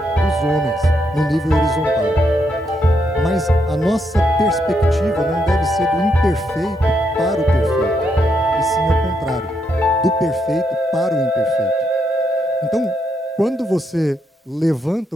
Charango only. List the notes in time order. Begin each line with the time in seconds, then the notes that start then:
0.00 E4 B4 G#5
0.16 G4 B4 D5 G5 B5
0.49 B4 D5 G5 B5
0.66 B4 D5 B5
0.83 G4 B4 D5 G5 B5
1.17 B4 D5 G5 B5
1.33 B4 D5 B5
1.50 E4 A4 C5 E5 A5
1.83 E4 A4 E5 A5
2.00 E4 A4 A5
2.16 E4 A4 C5 E5 A5
2.49 E4 A4 E5 A5
2.65 E4 A4 A5
2.81 A4 C5 F5
3.15 A4 C5 F5
3.32 C5 F5
3.48 A4 C5 F5
3.81 A4 C5 F5
3.97 C5 F5
4.14 E4 G#4 B4 E5 G#5
4.48 E4 B4 E5 G#5
4.65 E4 B4 G#5
4.82 E4 G#4 B4 E5 G#5
5.15 E4 B4 E5 G#5
5.32 E4 B4 G#5
5.47 G4 B4 D5 G5 B5
5.80 B4 D5 G5 B5
5.98 B4 D5 B5
6.15 G4 B4 D5 G5 B5
6.48 B4 D5 G5 B5
6.64 B4 D5 B5
6.82 E4 A4 C5 E5 A5
7.14 E4 A4 E5 A5
7.31 E4 A4 A5
7.48 E4 A4 C5 E5 A5
7.81 E4 A4 E5 A5
7.99 E4 A4 A5
8.17 E4 A4 C5 E5 A5
8.52 E4 A4 E5 A5
8.70 E4 A4 A5
8.90 E4 A4 C5 E5 A5
9.27 E4 A4 E5 A5
9.48 E4 A4 A5
9.63 C5
9.69 E5
9.73 E4
9.78 A4 A5